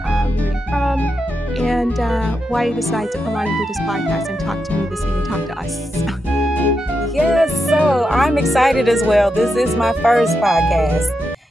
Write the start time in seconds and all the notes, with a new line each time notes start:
0.05 E1 E3 B3 D4 G#4 G#5
0.23 B3 D4 G#4 B4
0.37 E3 B3 D4 G#4 D5
0.54 F#5
0.66 B1 E3 B3 D4 G#4 G#5
0.84 A5
0.97 E3 B3 D4 G#4 G#5
1.08 F#5
1.18 E5
1.28 E1 E3 B3 D4 G#4 D5
1.46 B3 D4 G#4 B4
1.58 E3 B3 D4 G#4
1.70 E4
1.81 F#4
1.89 B1 E3 B3 D4 G#4
2.09 B4
2.21 E3 B3 D4 G#4
2.41 C5
2.51 A1 E3 G3 C#4 E4 A4 C#5
2.71 C#4 E4 A4
2.83 E3 G3 C#4 E4 G4 A4
3.03 B4
3.14 E2 E3 G3 C#4 E4 A4 C#5
3.26 E5
3.36 G5
3.45 E3 G3 C#4 E4 A4 B5
3.63 A5
3.75 A1 E3 G5
3.79 G3 C#4 E4 A4
3.94 C#4 E4 A4 F#5
4.06 A1 E3 G3 C#4 E4 A4 E5
4.25 D5
4.39 G1 E3 G3 C#4 E4 A4 C#5
4.69 F#1 E3 G3 C#4 E4 A4
4.90 G#4
4.99 E1 E3 B3 D4 G#4 B4
5.20 B3 D4 G#4
5.30 G#1 E3 B4
5.34 B3 D4 G#4
5.62 A1 E3 B3 D4 G#4 B4
5.93 B1 E3 B3 D4 G#4 B4
6.24 C#2 C#3 G#3 B3 F4 G#4 G#5
6.42 B3 F4 G#4
6.56 C#3 G#3 B3 F4 G#4
6.77 F#5
6.86 G#1 C#3 G#3 B3 F4 F5
6.90 G#4
7.07 G#4
7.18 C#3 G#3 B3 F4 G#4 B4
7.36 D5
7.48 F#2 C#3 E3 F#3 A3 C#4 E4 F#4 A4 C#5
7.66 A3 C#4 F#4 D5
7.79 C#3 E3 F#3 A3 C#4 E4 F#4 A4 C#5
7.90 B4
8.00 A4
8.10 C#2 C#3 E3 F#3 A3 C#4 E4 F#4 G#4 A4
8.30 A4
8.39 C#3 E3 F#3 A3 C#4 E4 F#4 A4 A#4
8.61 B4
8.71 B1 B2 F#3 A3 D#4 F#4 A4 B4
8.89 A3 D#4 F#4 A#4
9.02 B2 F#3 A3 D#4 F#4 B4
9.23 C#5
9.33 C#2 B2 F#3 A3 D#4 F#4 B4 D#5
9.54 F#4
9.65 D#2 B2 F#3 A3 D#4 F#4 A4 B4
9.83 C#5
9.95 E2 E3 B3 D4 G#4 B4 D5
10.15 B3 D4 G#4 D#5
10.26 E3 B3 D4 G#4 B4 E5
10.45 G#5
10.57 B1 E3 B3 D4 B4
10.61 G#4
10.78 A4
10.89 E3 B3 D4 G#4 B4
11.09 C#5
11.20 E2 E3 B3 D4 G#4 B4 D5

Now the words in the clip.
um, where you're from, and uh, why you decided to come on and do this podcast and talk to me this evening, talk to us. Yes, so I'm excited as well. This is my first podcast,